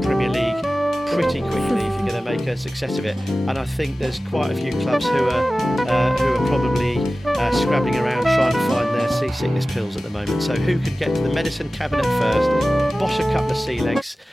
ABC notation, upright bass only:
X:1
M:4/4
L:1/8
Q:"Swing" 1/4=205
K:C
V:1 name="Upright bass" clef=bass
C,,3 _B,,, G,,,4 | F,,,3 G,, G,,,2 B,,,2 | C,,3 z G,,4 | C,,4 G,,3 z |
G,, z F,,2 E,,2 (3D,, C,, B,,, | C,,2 B,,,2 C,,2 F,,,2 | G,,,2 B,,,2 C,,2 D,,2 | C,,2 G,,2 A,,2 B,,2 |
C,2 G,,2 E,,2 D,,2 | C,,2 G,,,2 B,,,2 A,,,2 | G,,,2 B,,,2 D,,2 C,,2 | B,,,2 C,,2 ^C,,2 ^D,,2 |]